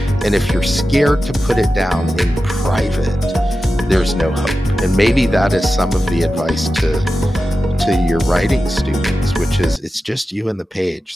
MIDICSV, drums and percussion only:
0, 0, Header, 1, 2, 480
1, 0, Start_track
1, 0, Key_signature, 6, "major"
1, 0, Tempo, 571429
1, 414, Time_signature, 4, 2, 24, 8
1, 8195, End_track
2, 0, Start_track
2, 0, Title_t, "Drums"
2, 63, Note_on_c, 9, 63, 80
2, 67, Note_on_c, 9, 45, 116
2, 68, Note_on_c, 9, 82, 51
2, 147, Note_off_c, 9, 63, 0
2, 151, Note_off_c, 9, 45, 0
2, 152, Note_off_c, 9, 82, 0
2, 176, Note_on_c, 9, 63, 54
2, 177, Note_on_c, 9, 46, 71
2, 179, Note_on_c, 9, 37, 100
2, 260, Note_off_c, 9, 63, 0
2, 261, Note_off_c, 9, 46, 0
2, 263, Note_off_c, 9, 37, 0
2, 303, Note_on_c, 9, 63, 81
2, 307, Note_on_c, 9, 82, 61
2, 309, Note_on_c, 9, 45, 95
2, 387, Note_off_c, 9, 63, 0
2, 391, Note_off_c, 9, 82, 0
2, 393, Note_off_c, 9, 45, 0
2, 414, Note_on_c, 9, 36, 123
2, 414, Note_on_c, 9, 37, 98
2, 414, Note_on_c, 9, 64, 91
2, 414, Note_on_c, 9, 82, 75
2, 498, Note_off_c, 9, 36, 0
2, 498, Note_off_c, 9, 37, 0
2, 498, Note_off_c, 9, 64, 0
2, 498, Note_off_c, 9, 82, 0
2, 546, Note_on_c, 9, 63, 78
2, 548, Note_on_c, 9, 82, 56
2, 630, Note_off_c, 9, 63, 0
2, 632, Note_off_c, 9, 82, 0
2, 653, Note_on_c, 9, 82, 56
2, 737, Note_off_c, 9, 82, 0
2, 781, Note_on_c, 9, 82, 55
2, 865, Note_off_c, 9, 82, 0
2, 886, Note_on_c, 9, 64, 83
2, 895, Note_on_c, 9, 36, 81
2, 897, Note_on_c, 9, 82, 66
2, 970, Note_off_c, 9, 64, 0
2, 979, Note_off_c, 9, 36, 0
2, 981, Note_off_c, 9, 82, 0
2, 1026, Note_on_c, 9, 63, 74
2, 1027, Note_on_c, 9, 82, 60
2, 1110, Note_off_c, 9, 63, 0
2, 1111, Note_off_c, 9, 82, 0
2, 1127, Note_on_c, 9, 46, 80
2, 1127, Note_on_c, 9, 82, 59
2, 1131, Note_on_c, 9, 64, 69
2, 1134, Note_on_c, 9, 36, 94
2, 1211, Note_off_c, 9, 46, 0
2, 1211, Note_off_c, 9, 82, 0
2, 1215, Note_off_c, 9, 64, 0
2, 1218, Note_off_c, 9, 36, 0
2, 1264, Note_on_c, 9, 37, 96
2, 1268, Note_on_c, 9, 82, 60
2, 1269, Note_on_c, 9, 63, 80
2, 1348, Note_off_c, 9, 37, 0
2, 1352, Note_off_c, 9, 82, 0
2, 1353, Note_off_c, 9, 63, 0
2, 1373, Note_on_c, 9, 82, 80
2, 1374, Note_on_c, 9, 36, 96
2, 1375, Note_on_c, 9, 64, 75
2, 1457, Note_off_c, 9, 82, 0
2, 1458, Note_off_c, 9, 36, 0
2, 1459, Note_off_c, 9, 64, 0
2, 1509, Note_on_c, 9, 82, 44
2, 1593, Note_off_c, 9, 82, 0
2, 1607, Note_on_c, 9, 82, 53
2, 1608, Note_on_c, 9, 37, 99
2, 1615, Note_on_c, 9, 63, 78
2, 1691, Note_off_c, 9, 82, 0
2, 1692, Note_off_c, 9, 37, 0
2, 1699, Note_off_c, 9, 63, 0
2, 1750, Note_on_c, 9, 82, 54
2, 1834, Note_off_c, 9, 82, 0
2, 1851, Note_on_c, 9, 37, 97
2, 1851, Note_on_c, 9, 39, 102
2, 1855, Note_on_c, 9, 36, 103
2, 1859, Note_on_c, 9, 82, 78
2, 1935, Note_off_c, 9, 37, 0
2, 1935, Note_off_c, 9, 39, 0
2, 1939, Note_off_c, 9, 36, 0
2, 1943, Note_off_c, 9, 82, 0
2, 1983, Note_on_c, 9, 63, 82
2, 1988, Note_on_c, 9, 45, 110
2, 1989, Note_on_c, 9, 82, 55
2, 2067, Note_off_c, 9, 63, 0
2, 2072, Note_off_c, 9, 45, 0
2, 2073, Note_off_c, 9, 82, 0
2, 2097, Note_on_c, 9, 46, 71
2, 2097, Note_on_c, 9, 63, 53
2, 2097, Note_on_c, 9, 82, 52
2, 2100, Note_on_c, 9, 37, 102
2, 2181, Note_off_c, 9, 46, 0
2, 2181, Note_off_c, 9, 63, 0
2, 2181, Note_off_c, 9, 82, 0
2, 2184, Note_off_c, 9, 37, 0
2, 2224, Note_on_c, 9, 63, 79
2, 2228, Note_on_c, 9, 82, 57
2, 2229, Note_on_c, 9, 45, 94
2, 2308, Note_off_c, 9, 63, 0
2, 2312, Note_off_c, 9, 82, 0
2, 2313, Note_off_c, 9, 45, 0
2, 2334, Note_on_c, 9, 36, 127
2, 2335, Note_on_c, 9, 37, 95
2, 2335, Note_on_c, 9, 64, 87
2, 2335, Note_on_c, 9, 82, 70
2, 2418, Note_off_c, 9, 36, 0
2, 2419, Note_off_c, 9, 37, 0
2, 2419, Note_off_c, 9, 64, 0
2, 2419, Note_off_c, 9, 82, 0
2, 2468, Note_on_c, 9, 63, 80
2, 2468, Note_on_c, 9, 82, 55
2, 2552, Note_off_c, 9, 63, 0
2, 2552, Note_off_c, 9, 82, 0
2, 2701, Note_on_c, 9, 82, 53
2, 2785, Note_off_c, 9, 82, 0
2, 2808, Note_on_c, 9, 64, 84
2, 2815, Note_on_c, 9, 36, 86
2, 2816, Note_on_c, 9, 82, 66
2, 2892, Note_off_c, 9, 64, 0
2, 2899, Note_off_c, 9, 36, 0
2, 2900, Note_off_c, 9, 82, 0
2, 2948, Note_on_c, 9, 82, 60
2, 2949, Note_on_c, 9, 63, 75
2, 3032, Note_off_c, 9, 82, 0
2, 3033, Note_off_c, 9, 63, 0
2, 3047, Note_on_c, 9, 46, 75
2, 3047, Note_on_c, 9, 82, 55
2, 3054, Note_on_c, 9, 36, 93
2, 3131, Note_off_c, 9, 46, 0
2, 3131, Note_off_c, 9, 82, 0
2, 3138, Note_off_c, 9, 36, 0
2, 3185, Note_on_c, 9, 37, 93
2, 3188, Note_on_c, 9, 82, 60
2, 3190, Note_on_c, 9, 63, 76
2, 3269, Note_off_c, 9, 37, 0
2, 3272, Note_off_c, 9, 82, 0
2, 3274, Note_off_c, 9, 63, 0
2, 3293, Note_on_c, 9, 82, 78
2, 3294, Note_on_c, 9, 36, 101
2, 3296, Note_on_c, 9, 64, 72
2, 3377, Note_off_c, 9, 82, 0
2, 3378, Note_off_c, 9, 36, 0
2, 3380, Note_off_c, 9, 64, 0
2, 3429, Note_on_c, 9, 82, 44
2, 3513, Note_off_c, 9, 82, 0
2, 3529, Note_on_c, 9, 37, 94
2, 3538, Note_on_c, 9, 63, 76
2, 3613, Note_off_c, 9, 37, 0
2, 3622, Note_off_c, 9, 63, 0
2, 3670, Note_on_c, 9, 82, 53
2, 3754, Note_off_c, 9, 82, 0
2, 3771, Note_on_c, 9, 37, 101
2, 3771, Note_on_c, 9, 39, 97
2, 3779, Note_on_c, 9, 82, 75
2, 3855, Note_off_c, 9, 37, 0
2, 3855, Note_off_c, 9, 39, 0
2, 3863, Note_off_c, 9, 82, 0
2, 3905, Note_on_c, 9, 63, 83
2, 3909, Note_on_c, 9, 45, 112
2, 3910, Note_on_c, 9, 82, 54
2, 3989, Note_off_c, 9, 63, 0
2, 3993, Note_off_c, 9, 45, 0
2, 3994, Note_off_c, 9, 82, 0
2, 4017, Note_on_c, 9, 46, 69
2, 4020, Note_on_c, 9, 37, 98
2, 4020, Note_on_c, 9, 63, 51
2, 4101, Note_off_c, 9, 46, 0
2, 4104, Note_off_c, 9, 37, 0
2, 4104, Note_off_c, 9, 63, 0
2, 4146, Note_on_c, 9, 63, 77
2, 4146, Note_on_c, 9, 82, 60
2, 4148, Note_on_c, 9, 45, 96
2, 4230, Note_off_c, 9, 63, 0
2, 4230, Note_off_c, 9, 82, 0
2, 4232, Note_off_c, 9, 45, 0
2, 4254, Note_on_c, 9, 36, 127
2, 4255, Note_on_c, 9, 37, 97
2, 4255, Note_on_c, 9, 82, 72
2, 4257, Note_on_c, 9, 64, 84
2, 4338, Note_off_c, 9, 36, 0
2, 4339, Note_off_c, 9, 37, 0
2, 4339, Note_off_c, 9, 82, 0
2, 4341, Note_off_c, 9, 64, 0
2, 4388, Note_on_c, 9, 82, 59
2, 4391, Note_on_c, 9, 63, 80
2, 4472, Note_off_c, 9, 82, 0
2, 4475, Note_off_c, 9, 63, 0
2, 4621, Note_on_c, 9, 82, 53
2, 4705, Note_off_c, 9, 82, 0
2, 4730, Note_on_c, 9, 64, 83
2, 4735, Note_on_c, 9, 36, 84
2, 4737, Note_on_c, 9, 82, 69
2, 4814, Note_off_c, 9, 64, 0
2, 4819, Note_off_c, 9, 36, 0
2, 4821, Note_off_c, 9, 82, 0
2, 4868, Note_on_c, 9, 82, 60
2, 4870, Note_on_c, 9, 63, 76
2, 4952, Note_off_c, 9, 82, 0
2, 4954, Note_off_c, 9, 63, 0
2, 4968, Note_on_c, 9, 46, 78
2, 4968, Note_on_c, 9, 82, 59
2, 4974, Note_on_c, 9, 36, 93
2, 5052, Note_off_c, 9, 46, 0
2, 5052, Note_off_c, 9, 82, 0
2, 5058, Note_off_c, 9, 36, 0
2, 5104, Note_on_c, 9, 37, 99
2, 5108, Note_on_c, 9, 82, 60
2, 5113, Note_on_c, 9, 63, 76
2, 5188, Note_off_c, 9, 37, 0
2, 5192, Note_off_c, 9, 82, 0
2, 5197, Note_off_c, 9, 63, 0
2, 5214, Note_on_c, 9, 82, 77
2, 5219, Note_on_c, 9, 64, 71
2, 5298, Note_off_c, 9, 82, 0
2, 5303, Note_off_c, 9, 64, 0
2, 5350, Note_on_c, 9, 82, 43
2, 5434, Note_off_c, 9, 82, 0
2, 5450, Note_on_c, 9, 37, 97
2, 5460, Note_on_c, 9, 63, 76
2, 5534, Note_off_c, 9, 37, 0
2, 5544, Note_off_c, 9, 63, 0
2, 5593, Note_on_c, 9, 82, 54
2, 5677, Note_off_c, 9, 82, 0
2, 5693, Note_on_c, 9, 37, 99
2, 5693, Note_on_c, 9, 39, 100
2, 5696, Note_on_c, 9, 36, 101
2, 5701, Note_on_c, 9, 82, 78
2, 5777, Note_off_c, 9, 37, 0
2, 5777, Note_off_c, 9, 39, 0
2, 5780, Note_off_c, 9, 36, 0
2, 5785, Note_off_c, 9, 82, 0
2, 5826, Note_on_c, 9, 63, 78
2, 5830, Note_on_c, 9, 45, 114
2, 5830, Note_on_c, 9, 82, 54
2, 5910, Note_off_c, 9, 63, 0
2, 5914, Note_off_c, 9, 45, 0
2, 5914, Note_off_c, 9, 82, 0
2, 5937, Note_on_c, 9, 46, 73
2, 5939, Note_on_c, 9, 63, 54
2, 5940, Note_on_c, 9, 37, 101
2, 6021, Note_off_c, 9, 46, 0
2, 6023, Note_off_c, 9, 63, 0
2, 6024, Note_off_c, 9, 37, 0
2, 6065, Note_on_c, 9, 63, 79
2, 6067, Note_on_c, 9, 82, 59
2, 6069, Note_on_c, 9, 45, 103
2, 6149, Note_off_c, 9, 63, 0
2, 6151, Note_off_c, 9, 82, 0
2, 6153, Note_off_c, 9, 45, 0
2, 6175, Note_on_c, 9, 36, 126
2, 6175, Note_on_c, 9, 82, 72
2, 6176, Note_on_c, 9, 37, 99
2, 6177, Note_on_c, 9, 64, 86
2, 6259, Note_off_c, 9, 36, 0
2, 6259, Note_off_c, 9, 82, 0
2, 6260, Note_off_c, 9, 37, 0
2, 6261, Note_off_c, 9, 64, 0
2, 6308, Note_on_c, 9, 82, 57
2, 6309, Note_on_c, 9, 63, 80
2, 6392, Note_off_c, 9, 82, 0
2, 6393, Note_off_c, 9, 63, 0
2, 6542, Note_on_c, 9, 82, 52
2, 6626, Note_off_c, 9, 82, 0
2, 6648, Note_on_c, 9, 64, 81
2, 6655, Note_on_c, 9, 36, 82
2, 6658, Note_on_c, 9, 82, 68
2, 6732, Note_off_c, 9, 64, 0
2, 6739, Note_off_c, 9, 36, 0
2, 6742, Note_off_c, 9, 82, 0
2, 6788, Note_on_c, 9, 82, 63
2, 6789, Note_on_c, 9, 63, 76
2, 6872, Note_off_c, 9, 82, 0
2, 6873, Note_off_c, 9, 63, 0
2, 6887, Note_on_c, 9, 46, 77
2, 6887, Note_on_c, 9, 82, 58
2, 6894, Note_on_c, 9, 36, 101
2, 6971, Note_off_c, 9, 46, 0
2, 6971, Note_off_c, 9, 82, 0
2, 6978, Note_off_c, 9, 36, 0
2, 7024, Note_on_c, 9, 37, 95
2, 7028, Note_on_c, 9, 82, 58
2, 7030, Note_on_c, 9, 63, 80
2, 7108, Note_off_c, 9, 37, 0
2, 7112, Note_off_c, 9, 82, 0
2, 7114, Note_off_c, 9, 63, 0
2, 7133, Note_on_c, 9, 82, 77
2, 7134, Note_on_c, 9, 36, 101
2, 7137, Note_on_c, 9, 64, 72
2, 7217, Note_off_c, 9, 82, 0
2, 7218, Note_off_c, 9, 36, 0
2, 7221, Note_off_c, 9, 64, 0
2, 7270, Note_on_c, 9, 82, 43
2, 7354, Note_off_c, 9, 82, 0
2, 7369, Note_on_c, 9, 37, 95
2, 7376, Note_on_c, 9, 63, 78
2, 7453, Note_off_c, 9, 37, 0
2, 7460, Note_off_c, 9, 63, 0
2, 7510, Note_on_c, 9, 82, 54
2, 7594, Note_off_c, 9, 82, 0
2, 7611, Note_on_c, 9, 37, 103
2, 7611, Note_on_c, 9, 39, 100
2, 7619, Note_on_c, 9, 82, 77
2, 7695, Note_off_c, 9, 37, 0
2, 7695, Note_off_c, 9, 39, 0
2, 7703, Note_off_c, 9, 82, 0
2, 7744, Note_on_c, 9, 63, 80
2, 7749, Note_on_c, 9, 45, 111
2, 7749, Note_on_c, 9, 82, 56
2, 7828, Note_off_c, 9, 63, 0
2, 7833, Note_off_c, 9, 45, 0
2, 7833, Note_off_c, 9, 82, 0
2, 7857, Note_on_c, 9, 46, 70
2, 7858, Note_on_c, 9, 63, 54
2, 7859, Note_on_c, 9, 37, 102
2, 7941, Note_off_c, 9, 46, 0
2, 7942, Note_off_c, 9, 63, 0
2, 7943, Note_off_c, 9, 37, 0
2, 7984, Note_on_c, 9, 63, 81
2, 7986, Note_on_c, 9, 82, 57
2, 7988, Note_on_c, 9, 45, 97
2, 8068, Note_off_c, 9, 63, 0
2, 8070, Note_off_c, 9, 82, 0
2, 8072, Note_off_c, 9, 45, 0
2, 8094, Note_on_c, 9, 36, 126
2, 8094, Note_on_c, 9, 37, 93
2, 8094, Note_on_c, 9, 82, 74
2, 8097, Note_on_c, 9, 64, 87
2, 8178, Note_off_c, 9, 36, 0
2, 8178, Note_off_c, 9, 37, 0
2, 8178, Note_off_c, 9, 82, 0
2, 8181, Note_off_c, 9, 64, 0
2, 8195, End_track
0, 0, End_of_file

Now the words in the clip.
And if you're scared to put it down in private, there's no hope. And maybe that is some of the advice to to your writing students, which is it's just you and the page.